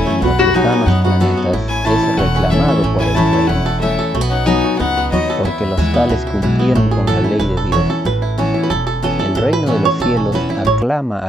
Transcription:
Already playing: E2 E3 A3 C#4 E4 G#5
0.07 A3
0.22 B1 B2 B3 F#4 F#5
0.39 F#3 F#4 B5
0.55 F#3 B3 D#4 F#4 G#5
0.72 B3
0.86 F#2 B3 D#4 F#5
1.03 B3 F#4 F#5
1.20 F#3 B3 D#4 F#4 A4
1.37 B3
1.53 A1 A2 E4
1.69 E4 G#5
1.85 E3 A3 C#4 E4 A5
2.03 E4
2.17 E1 E2 A3 C#4 F#5
2.36 C#4
2.50 E3 A3 C#4 E4 E5
2.68 A3
2.82 A1 A2 C#4
2.99 E4 G#5
3.15 E3 A3 C#4 E4 A5
3.33 A3
3.47 E1 E2 C#4 E4 F#5
3.66 A4
3.80 E3 A3 C#4 E4 E5
3.99 A4
4.14 B1 B2 A3
4.21 B3
4.29 C#4 D#4 F#5
4.46 F#3 B3 D#4 F#4 G#5
4.64 F#4
4.79 C#2 F#2 B3 D#4 F#5
4.97 B3
5.11 D#2 F#3 B3 D#4 F#4 D#5
5.30 A4
5.43 E2 B3 E4 E5
5.77 D#2 E3 G#3 B3 E4
5.94 B3 E4
6.09 C#2 B2 E4
6.27 E4
6.42 B1 E3 G#3 B3 E4
6.59 B3
6.74 A1 A2 A3
6.91 G#4
7.07 E3 B3 C#4 E4 A4
7.24 C#4 E4
7.39 E1 E2 B4
7.57 A4
7.72 E3 B3 C#4 E4 C#5
7.89 C#4 E4 A4
8.05 A1 A2 B4
8.22 E4
8.38 E3 B3 C#4 E4
8.54 E4
8.63 B4
8.70 E1 E2 A4
8.87 A4
9.02 E3 B3 C#4 E4 A4
9.19 C#4 E4 A4
9.35 A1 A2 A4
9.53 B4
9.66 E3 B3 C#4 E4
9.85 C#5
10.00 E1 E2 A4
10.17 C#4
10.32 E3 B3 C#4 E4 B4
10.49 C#4 E4
10.64 A1 A2 C#5

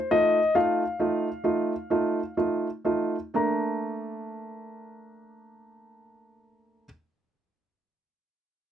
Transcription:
Already playing: C5
0.11 A3 D#4 F4 D#5
0.55 A3 D#4 F4 F5
0.99 A3 D#4 F4
1.44 A3 D#4 F4
1.90 A3 D#4 F4
2.37 A3 D#4 F4
2.85 A3 D#4 F4
3.34 A3 A#3 D4 A#5

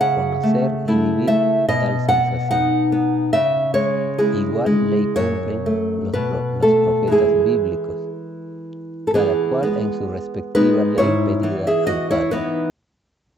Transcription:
0.01 C#3 F#5
0.43 A3
0.88 A3 E4
1.28 A3 E5
1.68 B2 D#5
2.09 B3 F#5
2.51 B3 D#4 F#5
2.92 B3
3.33 C#3 E5
3.74 G#3 C#5
4.18 G#3 E4 G#4
4.66 G#3
5.16 F#2 C#5
5.66 A3
6.13 B2 B4
6.62 A3 A4
7.08 E3 G#3 E4
7.12 G#4
9.07 A4
9.14 E3 B3 G#4
9.62 G#3 B3
10.55 G#3 B3 D#4 B4
10.98 G#2 E4 C#5
11.43 E3 B3
11.67 G#4 E5
11.87 F#4 D#5
12.11 E4 C#5
12.31 E3 B3 D#4 B4

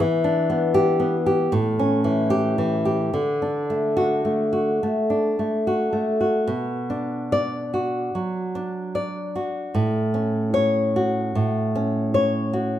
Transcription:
0.00 E3
0.24 D4
0.50 B3
0.74 G4
1.00 B3
1.26 G4
1.52 A2
1.79 C#4
2.04 E3
2.30 G4
2.58 E3
2.85 G4
3.14 D3
3.42 D4
3.70 A3
3.97 F#4
4.25 A3
4.53 F#4
4.83 A3
5.10 D4
5.39 A3
5.67 F#4
5.93 A3
6.21 F#4
6.47 B2
6.90 D4
7.32 D5
7.74 F#4
8.15 F#3
8.55 D4
8.95 D5
9.36 F#4
9.74 A2
10.14 C#4
10.54 C#5
10.96 F#4
11.35 A2
11.75 C#4
12.14 C#5
12.53 F#4

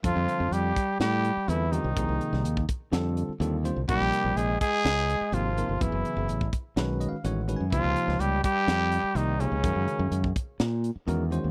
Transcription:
0.03 F2 D3 F3 G3 C4 F4 A4, kick, closed hi-hat
0.16 F2
0.29 closed hi-hat
0.40 F2
0.51 F2 G3 G4, closed hi-hat
0.76 kick, closed hi-hat
1.00 A2 G3 G4, snare, closed hi-hat
1.25 closed hi-hat
1.37 muted fingered electric bass stroke
1.48 E2 D3 E3 G3 C4 E4 F4 A4, closed hi-hat
1.71 D3 D#3 G3 C4 D#4 F4 G4, closed hi-hat
1.84 C2
1.96 C2 C3 F3 A#3 D#4 G#4, kick, closed hi-hat
2.09 C2
2.21 closed hi-hat
2.33 C2, snare
2.44 D#2, closed hi-hat
2.57 kick
2.69 kick, closed hi-hat
2.92 F2 D3 G3 C4 F4 A4, snare, closed hi-hat
3.17 closed hi-hat
3.29 muted fingered electric bass stroke
3.40 D#2 D3 G3 C4 F4 A4, closed hi-hat
3.64 D3 G3 C4 F4 C5, closed hi-hat
3.76 C2
3.88 A#1 C3 F3 G3 A#3 D#4 G4 A#4, kick, closed hi-hat
4.01 A#1
4.13 closed hi-hat
4.24 A#1
4.36 A#1 G#3 G#4, closed hi-hat
4.60 G#3 G#4, kick, closed hi-hat
4.85 C#2, snare, closed hi-hat
5.09 closed hi-hat
5.21 muted fingered electric bass stroke
5.32 G#1 C3 F3 A#3 D#4 F4 G4, closed hi-hat
5.56 C3 F3 A#3 D#4 A#4, closed hi-hat
5.69 G1
5.80 F#1 C#3 E3 F#3 B3 E4 G#4, kick, closed hi-hat
5.92 F#1
6.05 closed hi-hat
6.17 F#1
6.28 A1, closed hi-hat
6.41 kick
6.53 kick, closed hi-hat
6.76 B1 D#3 G#3 C#4 F#4 B4, snare, closed hi-hat
7.01 D#5, closed hi-hat
7.09 F5, muted fingered electric bass stroke
7.24 A1 D#3 G#3 C#4 F#4 C#5 F#5, closed hi-hat
7.47 D#3 G#3 C#4 F#4 B4, closed hi-hat
7.56 F#2 G#5
7.72 C#2 C3 F3 A#3 D#4 F4 G4, kick, closed hi-hat
7.84 C#2
7.96 closed hi-hat
8.08 C#2, snare
8.19 C#2 G3 G4, closed hi-hat
8.43 G3 G4, kick, closed hi-hat
8.68 F2, snare, closed hi-hat
8.92 closed hi-hat
9.04 muted fingered electric bass stroke
9.15 C2 C3 D#3 F3 A#3 D#4 G4, closed hi-hat
9.39 C3 C#3 F3 A#3 C#4 D#4 G4, closed hi-hat
9.52 C#2
9.64 F#2 D#3 G#3 C#4 F#4 A#4, kick, closed hi-hat
9.76 F#2
9.88 closed hi-hat
9.99 F#2
10.11 F#2, closed hi-hat
10.24 kick
10.36 kick, closed hi-hat
10.60 A#2, snare, closed hi-hat
10.84 closed hi-hat
10.96 muted fingered electric bass stroke
11.06 E2 D#3 G#3 C#4 F#4 A#4, closed hi-hat
11.30 D#3 G#3 C#4 F#4 C5, closed hi-hat
11.44 D#2

